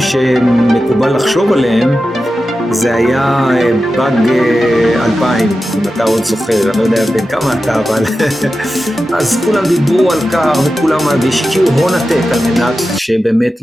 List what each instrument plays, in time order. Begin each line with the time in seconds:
Already playing: supersaw synth C3, soft synth lead G4
0.02 supersaw synth C2 G3 D#4 D5, acid bass G3, synth pluck G5
0.14 synth pluck C5
0.25 acid bass G4, synth pluck C5
0.36 acid bass C4, synth pluck F5
0.47 acid bass G4, synth pluck C5
0.58 acid bass D4, synth pluck C5
0.69 acid bass D#4, synth pluck G5
0.81 acid bass C4, synth pluck A4
0.92 supersaw synth D2 D3 A3 F4 C5, acid bass A3, synth pluck A4
1.03 acid bass A3, synth pluck A5
1.14 acid bass D4, synth pluck A4
1.25 acid bass A3, synth pluck A4
1.37 acid bass F4
1.48 acid bass C4, synth pluck A4
1.59 acid bass C4, synth pluck A4
1.70 acid bass A3, synth pluck A4
1.81 supersaw synth A#2 F3 C4 D4 A#4, acid bass F3, soft synth lead C5, synth pluck F5, riser
1.93 synth pluck A#4
2.04 acid bass F4, synth pluck A#4
2.15 acid bass A#3, synth pluck D5
2.26 acid bass F4, soft synth lead A#4, synth pluck A#4
2.37 acid bass C4, synth pluck A#4
2.48 acid bass D4, synth pluck F5
2.60 acid bass A#3, synth pluck F4
2.71 supersaw synth F2 C3 A3 F4 C5, acid bass A3, synth pluck F4, soft synth lead A4
2.82 acid bass C4, synth pluck G5
2.93 acid bass F4, synth pluck F4
3.05 acid bass A3, synth pluck F4
3.16 acid bass A3
3.27 acid bass C4, synth pluck F4
3.38 acid bass C4, soft synth lead F4, synth pluck F4
3.49 acid bass C4, synth pluck F4
3.60 supersaw synth G2 D3 A#3 A4, acid bass F3, synth pluck D5
3.71 synth pluck G4
3.83 acid bass F4, synth pluck G4
3.94 acid bass G3, synth pluck C5
4.05 acid bass F4, synth pluck G4
4.16 acid bass A#3, synth pluck G4
4.28 acid bass D4, synth pluck D5
4.39 synth pluck D#4, acid bass G4
4.50 supersaw synth D#2 D#3 G4 A#4, acid bass A#3, synth pluck D#4
4.61 acid bass C4, synth pluck D#5
4.72 synth pluck D#4, acid bass G4
4.84 acid bass A#3, synth pluck D#4
4.95 acid bass A#3
5.06 acid bass D#4, synth pluck D#4
5.17 acid bass D#4, synth pluck D#4
5.28 acid bass C4, synth pluck D#4
5.39 supersaw synth G2 D3 A#3 F4 A4, acid bass F3, synth pluck F4 F5, closed hi-hat, riser
5.51 synth pluck G4, closed hi-hat
5.62 acid bass F4, synth pluck G4, open hi-hat
5.73 acid bass G3, synth pluck D4 D5, closed hi-hat
5.84 acid bass F4, synth pluck G4, closed hi-hat
5.96 acid bass A#3, synth pluck G4, closed hi-hat
6.07 acid bass D4, synth pluck F4 F5, open hi-hat
6.18 synth pluck F4, acid bass G4, closed hi-hat
6.29 supersaw synth F2 C3 A3 C5, acid bass A3, synth pluck F4, closed hi-hat
6.40 acid bass C4, synth pluck G4 G5, closed hi-hat
6.51 acid bass F4, synth pluck F4, open hi-hat
6.63 acid bass A3, synth pluck F4, closed hi-hat
6.74 acid bass A3, closed hi-hat
6.85 acid bass C4, synth pluck F4, closed hi-hat
6.96 acid bass C4, synth pluck F4, open hi-hat
7.07 acid bass C4, synth pluck F4, closed hi-hat
7.19 supersaw synth C2 D4 D#4 G4, acid bass G3, synth pluck G4 G5, closed hi-hat
7.30 synth pluck C5, closed hi-hat
7.41 acid bass G4, synth pluck C5, open hi-hat
7.52 acid bass C4, synth pluck F4 F5, closed hi-hat
7.63 acid bass G4, synth pluck C5, closed hi-hat
7.74 acid bass D4, synth pluck C5, closed hi-hat
7.85 acid bass D#4, synth pluck G4 G5, open hi-hat
7.97 acid bass C4, synth pluck A4, closed hi-hat
8.08 supersaw synth D2 D3 C4 F4 A4, acid bass A3, synth pluck A4, closed hi-hat
8.19 acid bass A3, synth pluck A4 A5, open hi-hat
8.31 acid bass D4, synth pluck A4, open hi-hat
8.42 acid bass A3, synth pluck A4, closed hi-hat
8.53 acid bass F4, closed hi-hat
8.64 acid bass C4, synth pluck A4, closed hi-hat
8.75 acid bass C4, synth pluck A4, open hi-hat
8.86 acid bass A3, synth pluck A4, closed hi-hat
8.98 supersaw synth A#2 F3 D4 A#4, acid bass F3, synth pluck D4 D5, closed hi-hat
9.09 synth pluck F4, closed hi-hat
9.20 acid bass F4, synth pluck F4, open hi-hat
9.31 acid bass A#3, synth pluck C4 C5, closed hi-hat
9.42 synth pluck F4, acid bass F4, closed hi-hat
9.54 acid bass C4, synth pluck F4, closed hi-hat
9.65 synth pluck D4 D5, acid bass D4, open hi-hat
9.76 acid bass A#3, synth pluck F4, closed hi-hat
9.87 supersaw synth F2 A3 C5, acid bass A3, synth pluck F4, closed hi-hat
9.99 acid bass C4, synth pluck D#4 D#5, closed hi-hat
10.10 acid bass F4, synth pluck F4, open hi-hat
10.21 acid bass A3, synth pluck F4, closed hi-hat
10.32 acid bass A3, closed hi-hat
10.43 acid bass C4, synth pluck F4, closed hi-hat
10.54 acid bass C4, synth pluck F4, open hi-hat
10.66 acid bass C4, synth pluck F4, closed hi-hat
10.77 supersaw synth G2 D3 A#3 F4 A4, acid bass F3, synth pluck G4 G5, closed hi-hat
10.88 synth pluck G4, closed hi-hat
10.99 acid bass F4, synth pluck G4, open hi-hat
11.10 acid bass G3, synth pluck F4 F5, closed hi-hat
11.22 acid bass F4, synth pluck G4, closed hi-hat
11.33 acid bass A#3, synth pluck G4, closed hi-hat
11.44 acid bass D4, synth pluck G4 G5, open hi-hat
11.55 acid bass G4, synth pluck A#4, closed hi-hat
11.66 supersaw synth D#2 D#3 G4 A#4, acid bass A#3, synth pluck A#4, closed hi-hat
11.78 acid bass C4, synth pluck A#4 A#5, open hi-hat
11.89 acid bass A#3, synth pluck A#4, open hi-hat
12.00 acid bass A#3, synth pluck A#4, closed hi-hat
12.11 acid bass D#4, closed hi-hat
12.22 acid bass A#3, synth pluck A#4, closed hi-hat
12.34 acid bass A#3, synth pluck A#4, open hi-hat
12.45 acid bass A#3, synth pluck A#4, closed hi-hat
12.56 supersaw synth G2 D3 F4 A4, acid bass F3, synth pluck F4 F5, snare, closed hi-hat, tambourine
12.67 synth pluck G4, closed hi-hat
12.78 acid bass F4, synth pluck G4, open hi-hat, tambourine
12.89 acid bass G3, synth pluck D4 D5, closed hi-hat, tambourine, high conga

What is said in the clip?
שמקובל לחשוב עליהם זה היה באג 2000, אם אתה עוד זוכר, אני לא יודע בין כמה אתה, אבל אז כולם דיברו על כך וכולם, והשקיעו הון עתק על מנת שבאמת